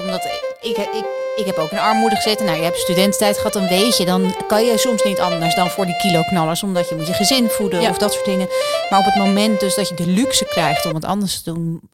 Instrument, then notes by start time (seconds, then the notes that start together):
fiddle
0.08 E5
0.17 F5
0.29 D5
0.43 C5
0.62 A#4
0.75 A4
0.86 G4
1.04 C5
1.49 C5
1.60 D5
1.73 E5
1.81 F5
1.91 G5
2.15 F5
2.25 D5
2.34 C5
2.54 D5
2.59 C5
2.76 A#4 C5
3.24 C5
3.36 C5
3.49 D5
3.58 E5
3.68 F5
3.79 D5
3.92 C5
4.10 A#4
4.24 A4
4.36 G4
4.55 C5
4.98 C5
5.11 C5
5.23 D5
5.31 E5
5.41 F5
5.66 D5
5.78 E5
5.86 F5
6.75 C5
6.87 C5
6.99 D5
7.08 E5
7.19 F5
7.31 D5
7.42 C5
7.61 A#4
7.74 A4
7.86 G4
8.05 C5
8.49 C5
8.61 D5
8.73 E5
8.83 F5
8.93 G5
9.16 F5
9.26 D5
9.36 C5
10.23 C5
10.36 C5
10.47 D5
10.57 E5
10.63 F5 G5
10.73 D5 E5